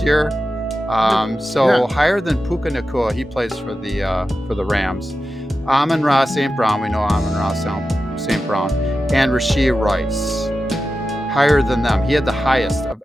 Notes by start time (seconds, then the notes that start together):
Already playing: A1 A2 E3 A3 C#4 G#4 B4 C#5 E5
0.30 G#4, closed hi-hat
0.71 E4, closed hi-hat
1.08 A2 A3 C#4 G#4 C#5, cross-stick, closed hi-hat
1.13 B4
1.50 E4, closed hi-hat
1.90 C#5, kick, closed hi-hat
2.29 B1 B2 B3 D4 A4 C#5, kick, closed hi-hat
2.34 C#5
2.70 A4, closed hi-hat
3.10 D4, kick, closed hi-hat
3.49 B2 B3 D4 A4 C#5, cross-stick, closed hi-hat
3.53 C#5
3.89 F#1 D4, closed hi-hat
4.29 B1 B4, kick, closed hi-hat
4.51 C#5
4.69 C#2 C#3 B3 E4 G#4, kick, closed hi-hat
4.74 C#5
5.10 E4, closed hi-hat
5.50 B3, kick, closed hi-hat
5.89 C#3 B3 E4 G#4 G#5, snare, closed hi-hat
5.94 E5
6.11 snare
6.29 B3, closed hi-hat, high tom
6.50 mid tom
6.69 F#4, closed hi-hat, mid tom
6.90 G#4, floor tom
7.09 E2 D3 E3 A3 B3 F#4 A4 E5, kick, closed hi-hat, crash
7.14 D5
7.31 A3
7.50 F#4, closed hi-hat
7.71 D4
7.90 A3, kick, closed hi-hat
8.11 D4
8.28 E3 B3 F#4 A4 D5, muted fingered electric bass stroke, snare, closed hi-hat
8.33 E5
8.51 A3
8.69 B1 F#4, closed hi-hat
8.90 D4
9.09 A3, kick, closed hi-hat
9.31 D4
9.49 A1 A2 E3 A3 G#4 B4 C#5, kick, closed hi-hat
9.53 C#5
9.71 E4
9.90 C#5, closed hi-hat
10.11 G#4
10.30 E4, closed hi-hat
10.51 G#4
10.69 A2 A3 G#4 B4 G#5, snare, closed hi-hat
10.74 E5
10.91 E4
11.09 C#5, closed hi-hat
11.30 G#4
11.49 A1 E4, kick, closed hi-hat
11.71 G#4
11.89 B1 B2 B3 D4 A4 E5, kick, closed hi-hat
11.93 C#5
12.10 D4
12.30 C#5, closed hi-hat
12.51 A4
12.70 D4, kick, closed hi-hat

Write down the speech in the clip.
year. Um, so Yeah. higher than Puka Nacua. He plays for the uh, for the Rams. Amon-Ra St. Brown, we know Amon-Ra St. Brown, and Rashee Rice, higher than them. He had the highest of